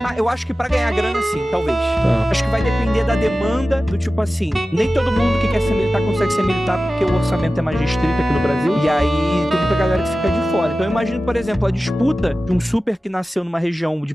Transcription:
X:1
M:4/4
L:1/16
Q:"Swing 16ths" 1/4=94
K:Bdor
V:1 name="Tenor saxophone"
B,2 z2 (3D2 F2 G2 A2 E4 C2 | (3B,2 C2 D2- D2 z6 (3F2 A2 B2 | c2 A4 G2 (3F2 E2 D2- D2 z2 | B,6 D4- D ^D3 E2- |
E6 z8 z2 |]
V:2 name="Tine electric piano"
z16 | [F,B,EAc]2 z [F,B,EAc] z [F,B,EAe]6 z4 z | [F,B,EAc]2 z [F,B,EAc] z [F,A,B,EGc]6 z [F,B,EAc]3 z | [F,B,EAc]3 z [F,B,EAc]4 z2 [F,B,EAc]2 [G,CFB^d]3 z |
[F,B,EAc]3 z [F,B,EAd]4 z2 [F,B,EGAc]4 z2 |]
V:3 name="Trombone" clef=bass
z16 | z16 | z16 | B,,6 D,4- D, ^D,3 E,2- |
E,6 z8 z2 |]
V:4 name="Upright bass" clef=bass
E,,4 D,,4 C,,4 B,,,4 | B,,,4 C,,4 E,,4 F,,2 ^E,,,2 | F,,,4 G,,,3 z A,,,4 B,,,2 ^A,,,2 | B,,,4 E,,3 z D,,4 B,,,2 ^D,,2 |
E,,4 C,,3 z B,,,4 A,,,2 ^A,,,2 |]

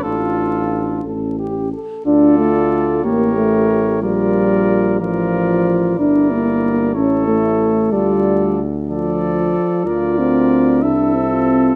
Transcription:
X:1
M:6/8
L:1/16
Q:3/8=62
K:Dm
V:1 name="Cornet"
A6 z6 | d6 ^c6 | d6 d6 | d6 ^c6 |
d4 z2 d6 | d6 e6 |]
V:2 name="Trumpet"
F6 z6 | A6 B6 | B6 B6 | B6 A6 |
A4 z2 A6 | B6 A6 |]
V:3 name="French horn"
F6 A2 G2 A2 | F6 G6 | F6 F6 | E6 E6 |
F4 z2 F6 | F6 E3 F3 |]
V:4 name="Euphonium"
D6 ^C4 z2 | D2 A,4 B,2 A,4 | G,6 F,6 | D2 B,4 ^C2 A,4 |
G,4 z2 F,6 | F2 C4 D2 C4 |]
V:5 name="Bass trombone" clef=bass
A,,,6 A,,,4 z2 | D,,6 A,,,6 | B,,,6 A,,,6 | G,,,6 A,,,6 |
D,,8- D,,2 z2 | D,,6 C,,6 |]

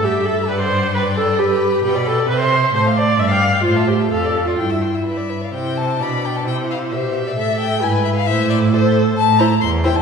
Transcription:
X:1
M:2/4
L:1/16
Q:1/4=132
K:G
V:1 name="Violin"
b4 f4 | g4 b4 | [K:C] g b g b g c' g c' | a c' a c' b d' b d' |
c' a c' a a f a f | c' e' c' e' e3 f | g2 a2 b2 g a | g2 f2 c3 d |
e2 g2 ^g2 e f | e2 d2 c2 z2 | [K:Aphr] a2 b2 c'2 g a |]
V:2 name="Violin"
e4 d4 | d4 B4 | [K:C] B d B d c e c e | c f c f d g d g |
c e c e f d f d | g e g e B d B d | c4 d4 | c4 e4- |
e4 B4 | c4 c4 | [K:Aphr] z2 c z3 c z |]
V:3 name="Viola"
G2 A2 B c3 | B2 A2 G4 | [K:C] G2 A2 B c3 | c2 d2 e f3 |
F2 G2 A3 F | E4 z4 | E4 D4 | E4 G4 |
A4 E4 | E4 A4 | [K:Aphr] z2 E z3 E z |]
V:4 name="Cello" clef=bass
G,,8- | G,,8 | [K:C] B,,4 C,4 | A,,4 G,,4 |
A,,4 F,,4 | G,,4 G,,4 | C,4 B,,4 | C,4 B,,4 |
A,,4 ^G,,4 | A,,8 | [K:Aphr] A,,4 E,,4 |]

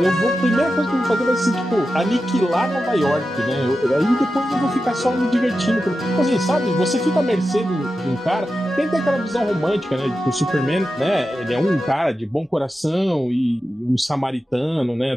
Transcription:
X:1
M:9/8
L:1/16
Q:3/8=121
K:B
V:1 name="Accordion"
c4 c2 A4 G2 A6 | F2 G2 A2 B2 B4 d2 c3/2 e/2 d2 | c2 B2 c2 B4 A2 G6 | F2 G2 A2 B2 B2 c2 d2 c3/2 B/2 A2 |
B16 z2 | F2 G2 A2 B2 B4 d2 c2 d2 | c2 A2 B2 A4 G2 F6 | c2 B2 d2 e4 c2 B2 c3/2 c/2 B2 |]
V:2 name="Steel-string acoustic guitar"
[F,,C,F,A,CF]2 [F,A,CF]2 [F,A,CF]2 [F,,C,F,A,CF]2 [F,A,CF]2 [F,A,CF]2 [F,,C,F,A,CF]2 [F,A,CF]2 [F,A,CF]2 | [B,,F,B,DF]2 [B,DF]2 [F,B,DF]2 [B,,F,B,DF]2 [F,B,DF]2 [B,DF]2 [B,,F,B,DF]2 [B,DF]2 [F,B,DF]2 | [G,,D,G,B,DG]2 [G,B,DG]2 [G,B,DG]2 [G,,D,G,B,DG]2 [G,B,DG]2 [G,B,DG]2 [G,,D,G,B,DG]2 [G,B,DG]2 [G,B,DG]2 | [F,,C,E,A,EF]2 [E,A,EF]2 [E,A,EF]2 [F,,C,E,A,EF]2 [E,A,EF]2 [E,A,EF]2 [F,,C,E,A,EF]2 [E,A,EF]2 [E,A,EF]2 |
[B,,F,B,DF]2 [B,DF]2 [F,B,DF]2 [B,,F,B,DF]2 [F,B,DF]2 [B,DF]2 [B,,F,B,DF]2 [B,DF]2 [F,B,DF]2 | [B,,F,B,DF]2 [B,DF]2 [F,B,DF]2 [B,,F,B,DF]2 [F,B,DF]2 [B,DF]2 [B,,F,B,DF]2 [B,DF]2 [F,B,DF]2 | [F,,C,G,A,CF]2 [G,A,CF]2 [G,A,CF]2 [F,,C,G,A,CF]2 [G,A,CF]2 [G,A,CF]2 [F,,C,G,A,CF]2 [G,A,CF]2 [G,A,CF]2 | [E,G,B,EF]2 [B,EF]2 [G,B,EF]2 [E,G,B,EF]2 [G,B,EF]2 [B,EF]2 [E,G,B,EF]2 [B,EF]2 [G,B,EF]2 |]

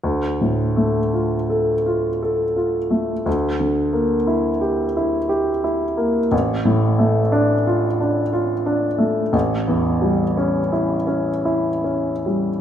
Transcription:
X:1
M:9/8
L:1/8
Q:3/8=58
K:Dm
V:1 name="Grand piano"
D,, A,, A, F A F A F A, | D,, D, B, E G E G E B, | A,,, A,, A, D F D F D A, | A,,, E,, G, ^C E C E C G, |]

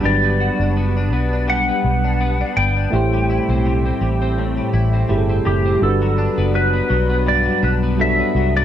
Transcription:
X:1
M:4/4
L:1/16
Q:"Swing 16ths" 1/4=83
K:G
V:1 name="Electric slide guitar"
d8 f6 g2- | g6 z8 G2 | A4 B4 d2 B2 e3 d |]
V:2 name="Synth keys"
[F,G,DB]16 | [A,EGc]12 [A,EG_A=A]4 | [G,DFB]12 [G,DFA]4 |]
V:3 name="Brass ensemble"
[B,DB]16 | [A,CG]16 | [B,DFB]16 |]
V:4 name="Clean electric guitar"
G, B, F D B, D B, D G, B,2 D B, D B, D | A,, G, E C G, C G, C A,, G, E C G, C G, C | z F, D B, F, B, F, B, G,, F, D B, F, B, F, B, |]
V:5 name="Fingered electric bass" clef=bass
G,,,3 F,,,3 B,,,4 B,,,4 G,,,2 | A,,,3 B,,,3 A,,,4 A,,,2 G,,,2 F,,,2 | G,,,3 F,,,3 B,,,4 B,,,4 C,,2 |]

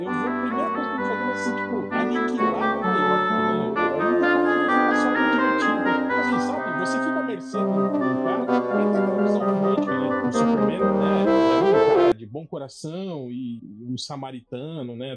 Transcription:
X:1
M:2/4
L:1/16
Q:1/4=129
K:G
V:1 name="Flute"
d2 e2 f2 a2 | b6 z2 | d2 e2 f2 g2 | a6 z2 |
[K:Cm] d2 e2 f2 a2 | g2 a2 b2 c'2 | a2 b2 =b2 g2 | e6 z2 |
e4 d4- | d8- | d8 | G4 c4- |
[K:C] c8 |]
V:2 name="Oboe"
D2 E2 F2 A2 | B6 z2 | D2 E2 F2 G2 | A6 z2 |
[K:Cm] D2 E2 F2 A2 | G2 A2 B2 c2 | A2 B2 =B2 G2 | E6 z2 |
e2 e2 d2 d2 | f2 f2 f2 f2 | e2 e2 d2 d2 | e2 e2 e2 e2 |
[K:C] e2 e2 e2 e2 |]
V:3 name="Clarinet"
B,4 A,4 | G,8 | B,4 A,4 | F,4 A,4 |
[K:Cm] F8 | D4 E4 | C4 =B,4 | C6 z2 |
G2 G2 ^F2 F2 | G2 G2 G2 G2 | G2 G2 =B2 B2 | c2 c2 c2 c2 |
[K:C] c2 c2 c2 c2 |]
V:4 name="French horn"
B,2 B,2 C2 C2 | B,2 B,2 B,2 B,2 | A,2 A,2 A,2 A,2 | F,2 F,2 F,2 F,2 |
[K:Cm] F4 D4 | =B,4 C4 | D4 =B,4 | C6 z2 |
G,3 D C3 =B, | =B,2 A,2 G,2 A,2 | G,3 D C3 =B, | B,2 A,2 G,4 |
[K:C] E3 G A2 F2 |]
V:5 name="Bassoon" clef=bass
G,,4 F,,4 | G,,4 G,,4 | D,,4 ^C,,4 | D,,4 D,,4 |
[K:Cm] F,,8 | F,,4 E,,4 | F,,4 G,,4 | C,6 z2 |
C,4 C,4 | =B,,4 B,,4 | C,4 G,,4 | E,,4 E,,4 |
[K:C] C,,4 C,,4 |]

